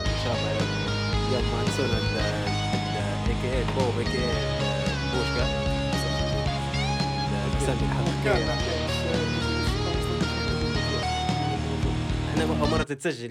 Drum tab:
CC |x---------------|----------------|----------------|----------------|
HH |--o-o-o-o-o-o-o-|o-o-o-o-o-o-o-o-|o-o-o-o-o-o-o-o-|o-o-o-o-o-o-o-o-|
SD |----o-------o---|----o-------o---|----o-------o---|----o-------o---|
BD |o-------o-o---oo|o-------o-o---oo|o-------o-o---oo|o-------o-o---oo|

CC |x---------------|----------------|
HH |--o-o-o-o-o-o-o-|o-o-o-o-o-o-o-o-|
SD |----o-------o---|----o-------o---|
BD |o-------o-o---oo|o-------o-o---oo|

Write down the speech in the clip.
إن شاء الله يا رب. اليوم ما نسونا ال اي كي اي البوب اي كي اي البوشكا. أهلا وسهلا بكم شباب. ال- الاسامي الحقيقية. إحنا مش قصدي مش مستضيفين ديما نجوع إحنا ديما ندير وجوه إحنا أول مرة تتسجل